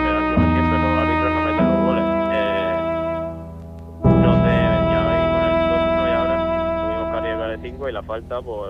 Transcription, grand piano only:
0.00 0.33 B1 soft
0.00 0.33 F#3 soft
0.00 0.33 A3 soft
0.00 0.33 B3 soft
0.37 1.55 E2 soft
1.59 4.00 E3 soft
1.59 4.00 G3 soft
1.59 4.01 B3 soft
4.04 7.62 E1 soft
4.04 7.63 B1 soft
4.04 7.63 E3 soft
4.04 7.63 G3 soft
4.04 7.64 B3 soft
4.04 7.64 E4 soft

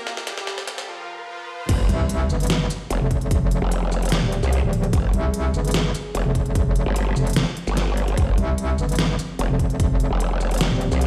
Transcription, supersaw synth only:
0.00 0.19 A#3 medium
0.00 0.19 A#4 loud
0.27 0.80 G3 medium
0.27 0.80 G4 loud
0.88 1.23 F3 medium
0.88 1.23 F4 medium
1.28 1.63 F3 medium
1.28 1.63 F4 medium

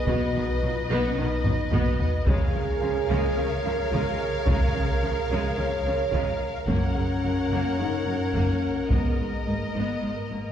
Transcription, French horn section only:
0.08 0.61 F#4 medium
0.62 0.90 F4 medium
0.92 1.04 D#4 medium
1.06 1.19 C#4 medium
1.20 1.74 D#4 loud
1.73 2.11 F#4 medium
2.28 3.35 G#4 loud
3.36 3.91 A#4 loud
3.92 4.10 F4 medium
4.12 4.28 G#4 medium
4.29 4.47 G#4 medium
4.46 4.74 A#4 medium
4.75 5.56 A#4 loud
5.56 6.40 C#5 medium
6.69 7.75 C#4 loud
7.78 8.06 D#4 medium
8.07 8.90 C#4 medium
8.91 10.52 G#3 medium

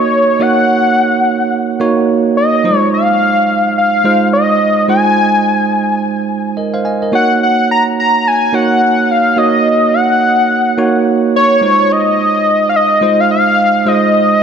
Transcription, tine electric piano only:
0.00 0.40 A#3 medium
0.00 0.40 D#4 medium
0.00 0.40 F#4 medium
0.00 0.41 C#5 medium
0.40 1.28 A#3 medium
0.40 1.28 D#4 medium
0.40 1.28 F#4 medium
0.40 1.28 C#5 medium
1.80 2.45 A#3 medium
1.80 2.46 D#4 medium
1.80 2.46 F#4 medium
1.80 2.46 C#5 loud
2.64 2.72 F#3 medium
2.64 3.52 D#4 medium
2.64 3.52 F4 medium
2.64 3.53 C5 medium
2.71 3.55 G#3 medium
4.04 4.70 G#3 medium
4.04 4.70 D#4 medium
4.04 4.70 F4 medium
4.04 4.70 C5 medium
4.88 5.76 G#3 medium
4.88 5.76 D#4 medium
4.88 5.76 F4 medium
4.88 5.77 C5 medium
6.57 6.73 A#4 medium
6.57 6.73 D#5 medium
6.74 6.84 C5 medium
6.74 6.84 F5 medium
6.85 7.01 D#5 medium
6.85 7.01 G#5 medium
7.02 7.29 A#4 medium
7.02 7.29 D#5 medium
7.12 8.00 A#3 medium
7.12 8.01 D#4 medium
7.12 8.01 F#4 medium
7.12 8.01 C#5 medium
8.53 9.18 A#3 medium
8.53 9.18 D#4 medium
8.53 9.19 F#4 medium
8.53 9.19 C#5 medium
9.36 10.25 A#3 medium
9.36 10.25 D#4 medium
9.36 10.25 F#4 medium
9.36 10.25 C#5 medium
10.78 11.43 A#3 medium
10.78 11.43 D#4 medium
10.78 11.43 F#4 medium
10.78 11.43 C#5 loud
11.61 12.49 G#3 medium
11.61 12.49 D#4 medium
11.61 12.50 F4 medium
11.61 12.50 C5 medium
13.01 13.67 G#3 medium
13.01 13.67 D#4 medium
13.01 13.67 F4 medium
13.01 13.67 C5 medium
13.86 14.42 G#3 medium
13.86 14.42 D#4 medium
13.86 14.42 F4 medium
13.86 14.42 C5 medium

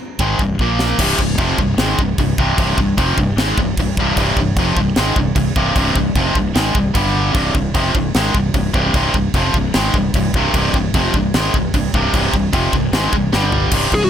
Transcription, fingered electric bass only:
0.20 0.39 G#1 loud
0.39 0.58 C1 medium
0.59 0.96 A#1 medium
0.98 1.18 C1 medium
1.19 1.38 C1 medium
1.38 1.57 F1 loud
1.58 1.77 C1 medium
1.77 1.97 G#1 loud
1.99 2.17 C1 medium
2.18 2.37 C1 medium
2.38 2.57 C1 loud
2.58 2.77 C1 loud
2.78 2.97 C1 medium
2.97 3.16 F1 loud
3.17 3.36 C1 medium
3.37 3.56 G#1 medium
3.57 3.76 C1 medium
3.77 3.96 C1 medium
3.97 4.16 C1 loud
4.16 4.35 C1 loud
4.37 4.55 C1 medium
4.56 4.75 F1 loud
4.76 4.95 C1 medium
4.97 5.15 G#1 loud
5.16 5.35 C1 medium
5.36 5.55 C1 medium
5.56 5.75 C1 loud
5.76 5.94 C1 medium
5.95 6.14 C1 medium
6.15 6.34 F1 loud
6.35 6.54 C1 medium
6.56 6.74 G#1 loud
6.75 6.94 C1 medium
6.95 7.32 G1 loud
7.35 7.54 C1 loud
7.54 7.74 C1 medium
7.75 7.94 F1 loud
7.95 8.14 C1 medium
8.15 8.34 G#1 loud
8.34 8.53 C1 medium
8.54 8.73 C1 medium
8.74 8.93 C1 loud
8.94 9.13 C1 loud
9.13 9.33 C1 medium
9.34 9.53 F1 loud
9.54 9.73 C1 medium
9.75 9.93 G#1 loud
9.94 10.13 C1 medium
10.14 10.33 C1 medium
10.33 10.53 C1 loud
10.53 10.73 C1 loud
10.74 10.93 C1 medium
10.94 11.13 F1 loud
11.13 11.33 C1 medium
11.35 11.53 G#1 loud
11.54 11.73 C1 medium
11.74 11.93 C1 medium
11.93 12.13 C1 loud
12.13 12.33 C1 medium
12.33 12.52 C1 medium
12.53 12.72 F1 loud
12.73 12.92 C1 medium
12.93 13.12 G#1 loud
13.12 13.32 C1 medium
13.34 13.71 G1 loud
13.72 13.87 C1 loud
13.92 14.07 C1 medium

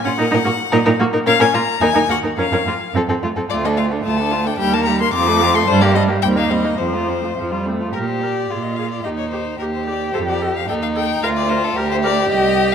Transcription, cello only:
0.06 0.11 A#2 medium
0.19 0.25 A#2 loud
0.33 0.38 A#2 medium
0.46 0.51 A#2 medium
0.73 0.78 A#2 loud
0.86 0.92 A#2 medium
1.00 1.06 A#2 medium
1.13 1.19 A#2 medium
1.26 1.32 A#2 loud
1.40 1.46 A#2 medium
1.53 1.59 A#2 medium
1.81 1.86 D#2 loud
1.95 2.01 D#2 medium
2.09 2.14 D#2 medium
2.23 2.29 D#2 medium
2.37 2.43 F2 medium
2.51 2.57 F2 medium
2.65 2.71 F2 medium
2.94 3.00 F2 medium
3.08 3.14 F2 medium
3.22 3.28 F2 medium
3.36 3.42 F2 medium
3.50 3.99 D2 medium
4.05 4.53 D2 medium
4.59 5.08 D#2 medium
5.14 5.62 F2 loud
5.68 6.16 G2 loud
6.22 6.73 D#2 medium
6.79 7.30 F2 medium
7.37 7.88 F2 medium
7.95 8.43 A#2 medium
8.50 8.98 A#2 soft
9.05 9.53 D#2 medium
9.59 10.08 D#2 medium
10.14 10.62 F2 medium
10.69 11.17 D#2 medium
11.22 11.70 D2 medium
11.75 12.24 D2 medium
12.30 12.74 C2 medium

